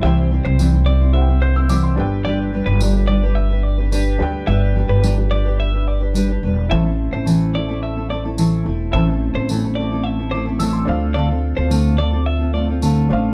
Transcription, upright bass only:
\new Staff \with { instrumentName = "Upright bass" } { \clef bass \time 4/4 \key a \minor \tempo 4 = 108 c,8. c,2~ c,8. g,,8~ | g,,8. g,,2~ g,,8. d,8 | g,,8. g,,2~ g,,8. e,,8 | a,,8. a,,2~ a,,8. e,,8 |
a,,8. a,,2~ a,,8. d,8~ | d,8. d,2~ d,8. a,,8 | }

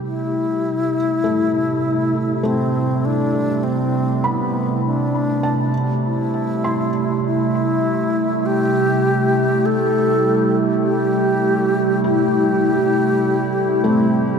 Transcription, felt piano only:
<<
  \new Staff \with { instrumentName = "Felt piano" } { \time 4/4 \key a \minor \tempo 4 = 50 e'8. r2 r8. b''8~ | b''8 a''4 c'''2~ c'''8~ | c'''16 r4. r16 e'2 | }
  \new Staff \with { instrumentName = "Felt piano" } { \time 4/4 \key a \minor r4 a4 a2~ | a8. r2. r16 | r2. r8 a8 | }
>>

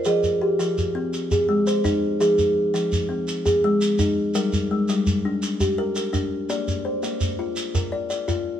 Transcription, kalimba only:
<<
  \new Staff \with { instrumentName = "Kalimba" } { \time 12/8 \key f \dorian \tempo 4. = 112 aes'4 g'4. r4 aes'4 c''4. | aes'4. r2 aes'4. r4 | bes'4 aes4. r4 g'4 bes'4. | d''4 c''4. r4 bes'4 d''4. | }
  \new Staff \with { instrumentName = "Kalimba" } { \time 12/8 \key f \dorian f4 r8 f4 c'8 r4 aes4 ees'4 | f4 r8 f4 c'8 r4 aes4 ees'4 | g4 r8 g4 d'4 r8 bes'4 d'4 | bes4 r8 bes4 f'4 r8 d''4 f'4 | }
>>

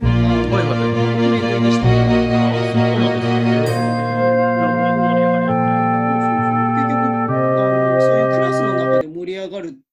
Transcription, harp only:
\new Staff \with { instrumentName = "Harp" } { \time 4/4 \key bes \major \tempo 4 = 133 r1 | r1 | \tuplet 3/2 { bes,8 bes8 f'8 c''4 f'8 f8 bes8 f'8 c''4 f'8 } | \tuplet 3/2 { bes,8 g8 g'8 d''8 a'8 g'8 bes,4 g'8 d''8 a'8 g'8 } |
\tuplet 3/2 { c8 c'8 g'8 ees''8 c''8 g'8 g8 c'8 g'8 ees''8 c''8 g'8 } | }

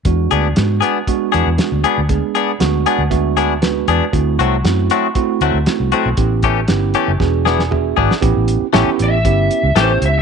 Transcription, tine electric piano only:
\new Staff \with { instrumentName = "Tine electric piano" } { \time 4/4 \key e \dorian \tempo 4 = 118 << { r1 | r4. fis''8 e''4 b'4 | r1 | r2 r8 gis''8 e''4 |
r1 | } \\ { <gis b d' fis'>4 <gis b d' fis'>4 <gis b d' fis'>4 <gis b d' fis'>4 | <gis b d' gis'>4 <gis b d' fis'>4 <gis b d' fis'>4 <gis b d' fis'>4 | <a c' e' fis'>4 <a c' e' fis'>4 <a c' e' fis'>4 <a c' e' fis'>4 | <b cis' e' g'>4 <b cis' e' g'>4 <b d' fis' gis'>4 <b d' fis' gis'>4 |
<b cis' e' g'>4 <b cis' e' g'>4 <b cis' e' g'>4 <b cis' e' g'>4 | } >> }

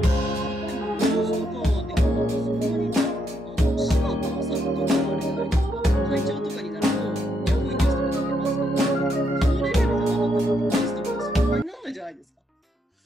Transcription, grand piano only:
<<
  \new Staff \with { instrumentName = "Grand piano" } { \time 6/8 \key des \major \tempo 4. = 62 <aes des' f' c''>4 r8 <a f' ges' ees''>4 r8 | <bes f' aes' des''>4 r8 <bes f' aes' d'' ees''>4 r8 | <bes ees' g' des''>4 r8 <bes ees' g' aes' bes'>4 r8 | <aes ees' ges' c'' des''>4 r8 <aes ees' ges' bes' c''>4 r8 |
<aes des' f' bes' c''>4 r8 <aes des' f' des''>4 r8 | <aes d' f' bes'>4 r8 <aes des' d' f' c''>4 r8 | }
  \new Staff \with { instrumentName = "Grand piano" } { \clef bass \time 6/8 \key des \major <des, des>4. <f,, f,>4. | <bes,, bes,>2. | <ees, ees>2. | <aes,, aes,>4. <aes,, aes,>4. |
<des, des>2. | <bes,, bes,>2. | }
>>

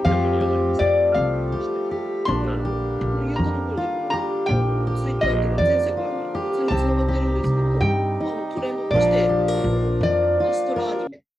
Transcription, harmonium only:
\new Staff \with { instrumentName = "Harmonium" } { \clef bass \time 6/8 \key bes \major \tempo 4. = 54 << { <f a>2. | <d bes>2.~ | <d bes>2. | <c ees'>2. |
<f d'>2. | } \\ { g2.~ | g2. | f2. | g2. |
bes2. | } >> }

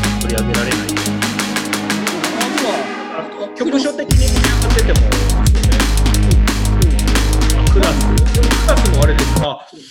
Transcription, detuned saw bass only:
\new Staff \with { instrumentName = "Detuned saw bass" } { \clef bass \time 4/4 \key gis \minor \tempo 4 = 177 gis,,8 b,,4. gis,,4 gis,,4 | gis,,2~ gis,,8 gis,,4 gis,,8 | r1 | gis,,1 |
r8 gis,,4. gis,,2 | gis,,1 | r8 gis,,4. ais,,4. r8 | }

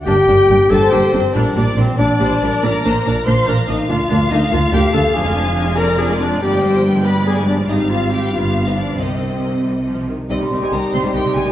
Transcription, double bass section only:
\new Staff \with { instrumentName = "Double bass section" } { \clef bass \time 6/8 \key g \minor \tempo 4. = 94 g,,8 g,,8 g,,8 g,,8 g,,8 g,,8 | bes,,8 bes,,8 bes,,8 bes,,8 bes,,8 bes,,8 | bes,,8 bes,,8 bes,,8 bes,,8 bes,,8 bes,,8 | d,8 d,8 d,8 d,8 d,8 d,8 |
\key c \minor f,,2. | g,,2. | aes,,4. g,,4. | c,2~ c,8 r8 |
c,16 r16 c,16 r16 c,16 r16 c,16 r16 c,16 r16 c,16 r16 | }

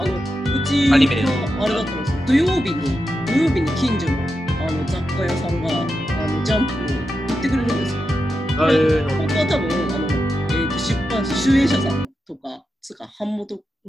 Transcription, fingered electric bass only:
\new Staff \with { instrumentName = "Fingered electric bass" } { \clef bass \time 5/4 \key g \mixolydian \tempo 4 = 149 g,,8 r8 g,,4 g,,4. b,,4. | f,,4 a,,4 a,,4. f,,4. | f,,8 r8 f,,4 f,,4. a,,4. | g,,4 b,,4 b,,4. g,,4. |
g,,8 r8 g,,4 g,,4. b,,4. | g,,4 b,,4 b,,4. g,,4. | }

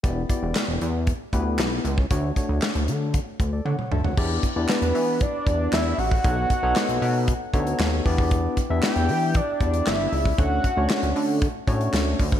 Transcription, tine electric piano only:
\new Staff \with { instrumentName = "Tine electric piano" } { \time 4/4 \key e \dorian \tempo 4 = 116 << { r1 | r2 r8. <a' d''>16 <cis'' fis''>8 <e'' a''>16 <cis'' fis''>16~ | <cis'' fis''>16 r2. r8. | r1 |
r1 | r1 | } \\ { <b e' g' d''>16 r16 <b e' fis' g' d''>4~ <b e' fis' g' d''>16 r8. <b e' g' b'>4 r8 | <a d' fis' cis''>16 r16 <a d' fis' cis''>4~ <a d' fis' cis''>16 r2 r16 | <b d' e' g' d''>8 r16 <b d' e' g' d''>4~ <b d' e' g' d''>16 r8 <b d' e' g' d''>4 r8 | <b dis' fis' a' cis''>8 r16 <b dis' fis' a' cis''>4~ <b dis' fis' a' cis''>16 r8 <b dis' fis' a' cis''>4 <b d' e' g' d''>8~ |
<b d' e' g' d''>8 r16 <b d' e' g' e''>4~ <b d' e' g' e''>16 r8 <b d' e' g' d''>4 r8 | <a cis' d' fis' cis''>8 r16 <a cis' d' fis' cis''>4~ <a cis' d' fis' cis''>16 r8 <a cis' d' fis' cis''>4 r8 | } >> }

